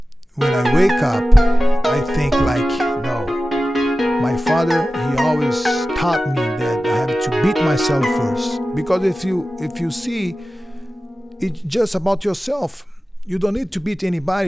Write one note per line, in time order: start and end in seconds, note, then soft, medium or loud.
0.41 0.59 B3 loud
0.41 0.60 G#4 loud
0.41 0.60 A#4 loud
0.65 0.83 B3 medium
0.65 0.83 G#4 medium
0.65 0.84 A#4 loud
0.65 0.88 G#5 loud
0.89 1.07 B3 medium
0.89 1.07 G#4 medium
0.89 1.08 B4 medium
0.89 1.38 G#5 loud
1.13 1.31 B3 medium
1.13 1.31 G#4 medium
1.13 1.31 A#4 medium
1.36 1.55 B3 medium
1.36 1.55 G#4 medium
1.36 1.55 A#4 medium
1.36 1.86 F5 medium
1.60 1.78 B3 medium
1.60 1.79 G#4 medium
1.60 1.79 C#5 medium
1.84 2.02 B3 medium
1.84 2.02 G#4 medium
1.84 2.03 A#4 loud
1.84 2.33 D#5 medium
2.08 2.26 B3 medium
2.08 2.26 G#4 medium
2.08 2.26 A#4 medium
2.32 2.50 C#4 medium
2.32 2.50 F4 medium
2.32 2.50 G#4 loud
2.32 2.81 C#5 medium
2.55 2.74 C#4 medium
2.55 2.74 F4 medium
2.55 2.74 G#4 loud
2.79 2.98 C#4 medium
2.79 2.98 F4 medium
2.79 2.98 G#4 medium
2.79 3.24 F5 medium
3.03 3.22 C#4 medium
3.03 3.22 F4 medium
3.03 3.22 B4 medium
3.27 3.45 C#4 medium
3.27 3.45 F4 medium
3.27 3.46 G#4 medium
3.51 3.69 C#4 medium
3.51 3.69 F4 medium
3.51 3.69 G#4 loud
3.51 3.73 F5 medium
3.75 3.93 C#4 loud
3.75 3.93 F4 loud
3.75 3.93 G#4 loud
3.75 3.97 G#5 medium
3.99 4.37 B3 medium
3.99 4.37 G#4 medium
3.99 4.37 A#4 loud
3.99 4.21 G#5 medium
4.46 4.64 B3 medium
4.46 4.64 G#4 medium
4.46 4.65 A#4 loud
4.46 4.69 G#5 medium
4.70 4.88 B3 medium
4.70 4.88 G#4 medium
4.70 4.88 A#4 medium
4.70 5.19 G#5 medium
4.94 5.12 B3 medium
4.94 5.12 G#4 medium
4.94 5.12 A#4 medium
5.18 5.36 B3 medium
5.18 5.36 G#4 medium
5.18 5.36 A#4 medium
5.18 5.67 A#5 loud
5.41 5.60 B3 medium
5.41 5.60 G#4 medium
5.41 5.60 A#4 medium
5.65 5.83 B3 medium
5.65 5.83 G#4 medium
5.65 5.84 A#4 loud
5.65 6.12 F#5 medium
5.89 6.28 D#4 medium
5.89 6.28 F#4 medium
5.89 6.28 A#4 medium
6.13 7.52 F#5 medium
6.37 6.55 D#4 medium
6.37 6.55 F#4 medium
6.37 6.55 C#5 loud
6.61 6.79 D#4 medium
6.61 6.79 F#4 medium
6.61 6.79 A#4 medium
6.84 7.02 D#4 medium
6.84 7.03 F#4 medium
6.84 7.03 A#4 medium
7.08 7.26 D#4 medium
7.08 7.26 F#4 medium
7.08 7.26 A#4 medium
7.32 7.50 D#4 medium
7.32 7.50 F#4 medium
7.32 7.50 G#4 loud
7.56 7.74 D#4 loud
7.56 7.74 F#4 loud
7.56 7.74 A#4 loud
7.79 7.98 D#4 medium
7.79 7.98 F#4 medium
7.79 7.98 A#4 medium
8.01 11.51 B3 medium
8.01 11.54 G#4 medium
8.01 11.53 B5 medium
8.05 11.55 A#3 medium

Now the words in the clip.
when i wake up i think like no. My father he always taught me that i have to beat myself first because if you if you see it's just about yourself. You don't need to beat anybody.